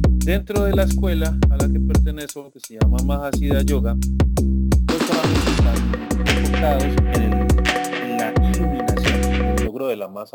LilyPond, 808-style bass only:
\new Staff \with { instrumentName = "808-style bass" } { \clef bass \time 4/4 \key b \phrygian \tempo 4 = 173 b,,4 r8 b,,8 c,2~ | c,8 c,4 b,,8 r2 | b,,4 r8 b,,8 c,2~ | c,8 c,4 b,,8 r4 fis,8 a,,8 |
b,,4 r8 b,,8 c,2~ | c,8 c,4 b,,8 r2 | b,,4 r8 b,,8 c,2 | }